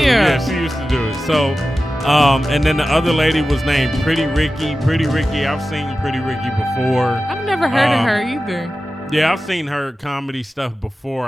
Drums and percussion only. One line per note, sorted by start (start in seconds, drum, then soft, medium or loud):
0.03 kick loud
0.03 ride bell medium
0.27 clap loud
0.27 ride bell medium
0.38 snare soft
0.46 snare loud
0.46 ride bell medium
0.70 clap loud
0.70 ride bell medium
0.90 kick loud
0.90 ride bell medium
1.14 clap loud
1.14 ride bell medium
1.32 snare loud
1.32 ride bell medium
1.58 clap medium
1.58 ride bell medium
1.77 kick loud
1.77 ride bell medium
2.01 clap loud
2.01 ride bell medium
2.19 snare loud
2.19 ride bell medium
2.44 clap loud
2.44 ride bell medium
2.63 kick loud
2.63 ride bell medium
2.87 clap loud
2.87 ride bell medium
3.06 snare loud
3.06 ride bell medium
3.31 clap loud
3.31 ride bell medium
3.50 kick loud
3.50 ride bell medium
3.74 snare soft
3.74 clap loud
3.74 ride bell medium
3.93 snare loud
3.93 ride bell medium
4.17 clap loud
4.17 ride bell medium
4.36 kick loud
4.36 ride bell medium
4.60 clap loud
4.60 ride bell medium
4.80 snare medium
4.94 mid tom medium
5.04 clap medium
5.09 snare loud
5.22 kick loud
5.22 clap medium
5.22 crash loud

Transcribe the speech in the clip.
Yeah. she used to do it. So, um, and then the other lady was named Pretty Ricky. Pretty Ricky, I've seen Pretty Ricky before. I've never heard of her Um, either. Yeah, I've seen her comedy stuff before.